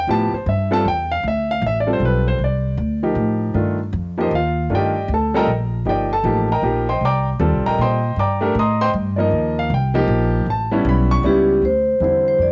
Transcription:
0.07 A2 F3 B3 E4 G4 A5
0.33 C5, muted upright bass stroke
0.46 G2 E5
0.71 G3 C4 F4 A4 A5
0.85 E2 G5
1.12 F5
1.23 D2
1.28 E5
1.51 F5
1.62 A1
1.67 E5
1.80 D5
1.87 G3 C4 F4 A4
1.93 C5
2.00 B1
2.05 B4
2.28 C5
2.38 C2
2.44 D5
2.77 D2
3.03 F3 D#4 G4 A#4
3.15 A2
3.54 G2 D#3 A3 D4 F4
3.93 F2
4.18 F3 A#3 D#4 G4 A#4 C5 D#5
4.31 D#2
4.35 F4 F5
4.70 G2 D#3 A3 D4 F4
4.75 G4 D5 D#5 G5
5.08 D2
5.14 A4 A5
5.34 G3 C4 F4 A4 A#4 D#5 G5 A#5
5.46 A#1
5.85 G1 F3 A#3 D#4 G4
5.89 G4 D5 D#5 G5
6.13 A4 A5
6.24 A1 F3 A#3 D#4 G4
6.52 A#4 D#5 G5 A#5
6.62 A#1 F3 A#3 D#4 G4
6.89 C5 D#5 G5 C6
7.01 C2
7.05 D5 G5 A#5 D6
7.39 D#2 G3 C4 F4 A4
7.53 C2
7.66 A#1 A#4 D#5 G5 A#5
7.78 A#2 G5 C6
7.82 C5 D#5
8.16 G2 D5 G5 A#5 D6
8.41 A3 D4 G4 A#4
8.55 A2
8.59 D#5 A#5 C6 D#6
8.81 C5 D#5 G5 C6
8.93 G2
9.16 F3 A#3 D#4 A#4 D5 D#5
9.31 D#2
9.59 F5
9.70 C2
9.74 G5
9.94 F3 A#3 D#4 G4
10.08 A#1
10.46 A1
10.50 A5
10.71 G3 B3 C#4 E4
10.85 B1
10.89 B5
11.11 C#6
11.23 C#2 G3 B3 C#4 E4 G4
11.62 D2 C5
12.00 E2 D3 G3 C4 E4
12.04 C5
12.28 C5
12.38 F2 D5

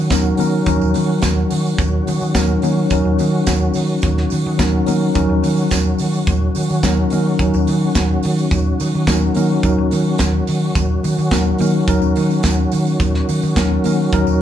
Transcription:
Already playing: D#3 F#3 C#4 D#4 F#4 A#4
0.10 D#2 F#3 C#4 D#4 A#4, kick, snare, closed hi-hat, tambourine, high conga
0.37 D#3 F#3 C#4 D#4 A#4, open hi-hat, tambourine, high conga
0.66 D#2 F3 C#4 D#4 A#4, kick, closed hi-hat, tambourine
0.73 F#3
0.81 D#2, tambourine
0.94 D#3, open hi-hat, tambourine, muted conga
1.22 D#2, kick, snare, closed hi-hat, tambourine, high conga
1.50 D#3, open hi-hat, tambourine
1.66 tambourine
1.78 D#2, kick, closed hi-hat, tambourine, muted conga
2.07 D#3, open hi-hat, tambourine, muted conga, low conga
2.21 D#3, tambourine
2.34 D#2 F#3 C#4 D#4 A#4, kick, snare, closed hi-hat, tambourine, high conga
2.62 D#3 F#3 C#4 D#4 C#5, open hi-hat, tambourine, high conga
2.90 D#2 F#3 C#4 D#4 A#4, kick, closed hi-hat, tambourine
3.05 D#2
3.19 D#3, open hi-hat, tambourine, muted conga
3.46 D#2, kick, snare, closed hi-hat, tambourine, high conga
3.74 D#3, open hi-hat, tambourine
4.02 D#2, kick, closed hi-hat, tambourine, muted conga
4.18 snare
4.30 D#3, open hi-hat, tambourine, muted conga, low conga
4.46 D#3
4.58 D#2 F#3 C#4 D#4 A#4, kick, snare, closed hi-hat, tambourine, high conga
4.86 D#3 F#3 C#4 D#4 A#4, open hi-hat, tambourine, high conga
5.14 D#2 F3 C#4 D#4 A#4, kick, closed hi-hat, tambourine
5.20 F#3
5.29 D#2
5.43 D#3, open hi-hat, tambourine, muted conga
5.57 tambourine
5.71 D#2, kick, snare, closed hi-hat, tambourine, high conga
5.98 D#3, open hi-hat, tambourine
6.14 tambourine
6.27 D#2, kick, closed hi-hat, tambourine, muted conga
6.55 D#3, open hi-hat, tambourine, low conga
6.69 D#3, tambourine
6.83 D#2 F#3 C#4 D#4 A#4, kick, snare, tambourine, high conga
7.10 D#3 F#3 C#4 D#4 A#4, open hi-hat, tambourine, high conga
7.39 D#2 F#3 C#4 D#4 F#4, kick, closed hi-hat, tambourine
7.54 D#2, tambourine
7.67 D#3, open hi-hat, tambourine, muted conga
7.95 D#2, kick, snare, tambourine, high conga
8.23 D#3, open hi-hat, tambourine
8.38 tambourine
8.51 D#2, kick, closed hi-hat, tambourine, muted conga
8.79 D#3, open hi-hat, tambourine, low conga
8.95 D#3
9.07 D#2 F#3 C#4 D#4 A#4, kick, snare, closed hi-hat, tambourine, high conga
9.34 D#3 F#3 C#4 D#4 A#4, open hi-hat, tambourine, high conga
9.63 D#2 F#3 C#4 D#4 A#4, kick, closed hi-hat, tambourine
9.78 D#2
9.91 D#3, open hi-hat, tambourine, muted conga
10.18 D#2, kick, snare, closed hi-hat, tambourine, high conga
10.47 D#3, open hi-hat, tambourine
10.75 D#2, kick, closed hi-hat, tambourine, muted conga
11.03 D#3, open hi-hat, tambourine, muted conga, low conga
11.18 D#3, tambourine
11.31 D#2 F#3 C#4 D#4 A#4, kick, snare, closed hi-hat, tambourine, high conga
11.58 D#3 F#3 C#4 D#4 A#4, open hi-hat, tambourine, high conga
11.87 D#2 F#3 C#4 D#4 A#4, kick, closed hi-hat, tambourine
12.02 D#2, tambourine
12.16 D#3, open hi-hat, tambourine, muted conga
12.30 tambourine
12.43 D#2, kick, snare, closed hi-hat, tambourine, high conga
12.72 D#3, open hi-hat, tambourine
12.87 tambourine
13.00 D#2, kick, closed hi-hat, tambourine, muted conga
13.14 snare
13.28 D#3, open hi-hat, tambourine, muted conga, low conga
13.42 D#3, tambourine
13.56 D#2 F#3 C#4 D#4 A#4, kick, snare, closed hi-hat, tambourine, high conga
13.84 D#3 F#3 C#4 D#4 A#4, open hi-hat, tambourine, high conga
14.12 D#2 F#3 C#4 D#4 A#4, kick, closed hi-hat, tambourine
14.27 D#2, tambourine

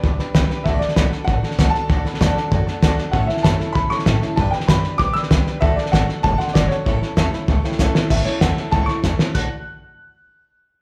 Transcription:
Already playing: D5
0.03 D2 G3 D4 G4 B4 D5 G5 B5, kick, snare
0.19 D4 G4 B4 D5 G5 B5, muted upright bass stroke, snare
0.34 C2 G3 D4 G4 B4 D5 G5 B5, kick, snare, hi-hat pedal
0.50 D4 G4 B4 D5 G5 B5, muted upright bass stroke, snare
0.64 D2 D3 A3 D4 F#4 A4 D5 E5 F#5 A5, kick, snare
0.79 A4 D5 F#5, muted upright bass stroke, snare
0.83 D4 F#4
0.88 snare
0.96 B1 D3 A3 D4 F#4 A4 D5 F#5 B5, kick, snare, hi-hat pedal
1.11 D4 F#4 A4 D5 F#5 A5, muted upright bass stroke, snare
1.24 A1 A3 D4 D5 F#5 A5, kick, snare
1.29 F#4 A4
1.43 D4 F#4 A4 D5 F#5 A5, muted upright bass stroke, snare
1.51 snare
1.58 C2 D3 A3 D4 F#4 A4 D5 F#5 A5, kick, snare, hi-hat pedal
1.70 A4 A5
1.74 D4 F#4 D5 F#5 A5, muted upright bass stroke, snare
1.89 D2 D3 A3 D4 F#4 A4 D5 F#5 A5, kick, snare
2.04 D4 F#4 A4 D5 F#5 B5, muted upright bass stroke, snare
2.14 snare
2.19 E2 D3 A3 D4 F#4 A4 D5 F#5 A5, kick, snare, hi-hat pedal
2.35 D4 F#4 A4 D5 F#5 A5, muted upright bass stroke, snare
2.51 F#2 A3 D4 F#4 A4 D5 F#5 A5, kick, snare
2.67 D4 F#4 A4 D5 F#5 A5, muted upright bass stroke, snare
2.82 D2 D3 A3 D4 F#4 A4 D5 F#5 A5, kick, snare, hi-hat pedal
2.98 D4 F#4 A4 D5 F#5 A5, muted upright bass stroke, snare
3.11 A2 E3 A3 C#4 E4 A4 C#5 E5 F#5 A5, kick, snare
3.27 A3 C#4 E4 A4 C#5 E5 A5, muted upright bass stroke, snare
3.37 snare
3.43 F#2 A2 E3 A3 C#4 E4 A4 C#5 E5 A5 B5, kick, snare, hi-hat pedal
3.59 A3 C#4 E4 A4 C#5 E5 A5, muted upright bass stroke, snare
3.73 G2 A3 C#4 C#5 E5 B5, kick, snare
3.77 E4 A4
3.90 A3 C#4 E4 A4 C#5 E5 A5 C#6, muted upright bass stroke, snare
3.99 snare
4.05 A2 E3 A3 C#4 E4 A4 C#5 E5 A5, kick, snare, hi-hat pedal
4.21 A3 C#4 E4 A4 C#5 E5 A5, muted upright bass stroke, snare
4.36 G2 G3 D4 G4 B4 D5 G5 A5 B5, kick, snare
4.51 G4 B4 D5 G5 B5, muted upright bass stroke, snare
4.56 D4
4.60 snare
4.68 F#2 G3 D4 G4 B4 D5 G5 B5, kick, snare, hi-hat pedal
4.84 D4 G4 B4 D5 G5 B5, muted upright bass stroke, snare
4.98 B1 G3 D4 G4 D5 G5 D6, kick, snare
5.02 B4
5.13 D4 G4 B4 D5 G5 B5 E6, muted upright bass stroke, snare
5.23 snare
5.30 C2 G3 D4 G4 B4 D5 G5 B5, kick, snare, hi-hat pedal
5.45 D4 G4 B4 D5 G5 B5, muted upright bass stroke, snare
5.61 D2 D3 A3 D4 F#4 A4 D5 E5 F#5 A5, kick, snare
5.76 D4 F#4 A4 D5, muted upright bass stroke, snare
5.86 snare
5.92 A1 D3 A3 D4 F#4 A4 D5 F#5 A5, kick, snare, hi-hat pedal
6.07 D4 F#4 A4 D5 A5, muted upright bass stroke, snare
6.23 F#1 A3 D4 F#4 A4 F#5 A5, kick, snare
6.38 D4 F#4 A4 D5 F#5 C6, muted upright bass stroke, snare
6.48 snare
6.53 G1 D3 A3 D4 F#4 A4 D5 F#5 A5, kick, snare, hi-hat pedal
6.68 F#4 A4 C#5 F#5 A5, muted upright bass stroke, snare
6.72 D4
6.86 A1 A2 E3 A3 C#4 E4 A4 C#5 E5 A5, kick, snare
7.01 A3 C#4 E4 A4 C#5 E5 A5, muted upright bass stroke, snare
7.16 E2 A2 E3 A3 C#4 E4 A4 C#5 E5 A5, kick, snare, hi-hat pedal
7.32 A3 C#4 E4 A4 C#5 E5 B5, muted upright bass stroke, snare
7.48 C#2 A3 C#4 E4 A4 C#5 E5 A5, kick, snare
7.63 A3 C#4 E4 A4 C#5 E5 G5, muted upright bass stroke, snare
7.72 snare
7.79 B1 A2 E3 A3 C#4 E4 A4 C#5 E5 A5, kick, snare, hi-hat pedal
7.94 A3 C#4 E4 A4 C#5 E5 A5, muted upright bass stroke, snare
8.10 A1 A2 E3 A3 C#4 E4 A4 C#5 E5 A5, kick, snare, crash
8.25 A3 C#4 E4 A4 C#5 E5, muted upright bass stroke, snare
8.41 E2 A3 C#4 E4 A4 C#5 E5 F#5 A5, kick, snare, hi-hat pedal
8.57 A3 C#4 E4 A4 C#5 E5 A5, muted upright bass stroke, snare
8.71 C#2 A2 E3 A3 C#4 E4 A4 C#5 E5 A5, kick, snare
8.86 C#4 E4 A4 C#5 E5 A5 C#6, muted upright bass stroke, snare
8.90 A3
9.04 E2 A3 C#4 E4 A4 C#5 E5 A5, kick, snare, hi-hat pedal
9.19 A3 C#4 E4 A4 C#5 E5 A5, muted upright bass stroke, snare
9.35 D2 D3 A3 D4 F#4 A4 D5 F#5 A5 F#6, kick, crash

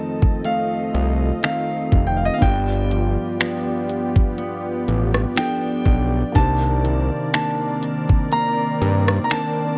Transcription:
Already playing: F2 D#3 A3 C4 D#4 F4 A4 D#5 A5
0.22 kick
0.45 A3 F5, closed hi-hat
0.94 C2, closed hi-hat
1.43 D#3 A3 C4 F5, finger snap, closed hi-hat
1.92 F1, kick
2.07 G5
2.17 F5
2.25 D#5
2.34 F5
2.38 G1 G2 B3 D4 F4 G4 D5 G5, kick, closed hi-hat
2.42 D4 G4 D5
2.91 F3, closed hi-hat
3.40 F3 B3 D4, finger snap, closed hi-hat
3.89 closed hi-hat
4.16 kick
4.38 B3, closed hi-hat
4.88 A1, closed hi-hat
5.14 cross-stick
5.35 F3 B3 D4 F4 G4 A4 G5, finger snap, closed hi-hat
5.86 B1, kick
6.32 C2 C3 D#3 A#3 C4 D4 D#4 A#4 A5, kick, closed hi-hat
6.38 G4 C5
6.85 D#3, closed hi-hat
7.34 D#3 A#3 D4 A5, finger snap, closed hi-hat
7.83 closed hi-hat
8.09 kick
8.32 A#3 A#5, closed hi-hat
8.81 G2, closed hi-hat
9.08 cross-stick
9.24 A#5
9.30 D#3 A#3 D4 A5, finger snap, closed hi-hat

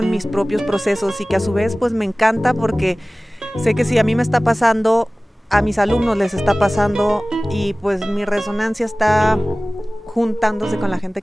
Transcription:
0.01 F#3 F#4
0.24 B2 F#3 C#4 D4 A4
0.59 D5
0.72 C#5
0.96 A#4
1.09 C#5
1.30 F#2 F#3 G#3 E4 A#4
2.36 A#2 E3 G#3 C#4 A#4
2.71 D#2 D#3 G3 C#4 F#4 B4
3.42 C#5
3.54 G#2 D#3 B3 F#4 B4
3.77 G#4
3.91 B4
5.52 C#2 C#3 D#4 F4 B4
5.88 C#2 C#3 D#4 F4 G#4 B4
6.02 C#5
6.24 D5
6.36 F#2 C#3 E4 G#4 A#4 D#5
6.50 E5
6.62 D#5
6.74 C#5
6.95 B4
7.09 A#4
7.32 E4
7.43 F#2 C#3 E4 G#4 A#4
8.02 E5
8.37 C#5
8.86 A4
9.07 F#2 C#3 E4 G#4 A#4
9.20 F#3 A#3 E4 F#4 G#4
9.45 F#4
9.56 F#4
9.79 A4
10.16 A#4
10.52 B4
10.62 B2 A3 C#4 D#4

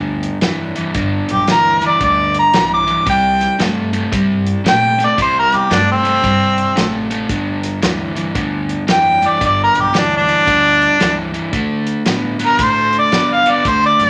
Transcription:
Already playing: D2 G2 D3
0.23 closed hi-hat
0.41 F2 G2 E3, snare, closed hi-hat
0.75 G2 E3, closed hi-hat
0.94 G1 G2 D3, kick, closed hi-hat
1.29 B1 G4, closed hi-hat
1.47 D2 G2 E3, snare, closed hi-hat
1.51 A#4
1.82 G2 E3, closed hi-hat
1.86 D5
2.01 D2 G2 D3 D5, kick, closed hi-hat
2.34 closed hi-hat
2.39 A#5
2.53 B1 G2 E3, snare, closed hi-hat
2.74 D6
2.87 G2 E3, closed hi-hat
3.06 C2 C3 G3, kick, closed hi-hat
3.10 G5
3.41 snare, closed hi-hat
3.59 G2 C3 A3, snare, closed hi-hat
3.93 C3 A3, closed hi-hat
4.12 G2 C3 G3, kick, closed hi-hat
4.47 closed hi-hat
4.64 A#2 C3 A3, snare, closed hi-hat
4.69 G5
4.98 C3 A3, snare, closed hi-hat
5.04 D5
5.18 C2 C3 G3, kick, closed hi-hat
5.22 C5
5.39 A#4
5.52 E2, snare, closed hi-hat
5.56 G4
5.70 G2 C3 A3 D4, snare, closed hi-hat
5.92 C4
6.03 C3 A3, closed hi-hat
6.23 G2 C3 G3, kick, closed hi-hat
6.58 closed hi-hat
6.76 A1 C3 A3, snare, closed hi-hat
7.10 C3 A3, closed hi-hat
7.29 G1 G2 D3, kick, closed hi-hat
7.63 snare, closed hi-hat
7.82 D2 G2 E3, snare, closed hi-hat
8.15 G2 E3, closed hi-hat
8.35 D2 G2 D3, kick, closed hi-hat
8.69 closed hi-hat
8.87 F2 G2 E3, snare, closed hi-hat
8.92 G5
9.22 G2 E3, closed hi-hat
9.28 D5
9.40 G1 G2 D3, kick, closed hi-hat
9.45 D5
9.63 A#4
9.75 B1, closed hi-hat
9.80 G4
9.93 D2 G2 E3, snare, closed hi-hat
9.99 D4
10.17 D4
10.27 G2 E3, closed hi-hat
10.46 D2 G2 D3, kick, closed hi-hat
10.82 closed hi-hat
11.00 C#2 G2 E3, snare, closed hi-hat
11.33 G2 E3, closed hi-hat
11.53 D2 D3 A3, kick, closed hi-hat
11.87 closed hi-hat
12.06 A2 D3 B3, snare, closed hi-hat
12.39 D3 B3, closed hi-hat
12.46 A#4
12.59 A2 D3 A3 C5, kick, closed hi-hat
12.93 closed hi-hat
12.98 D5
13.12 C3 D3 B3, snare, closed hi-hat
13.33 F5
13.46 D3 B3, closed hi-hat
13.50 D5
13.65 D2 D3 A3 C5, kick, closed hi-hat
13.86 D5
13.99 F#2, snare, closed hi-hat

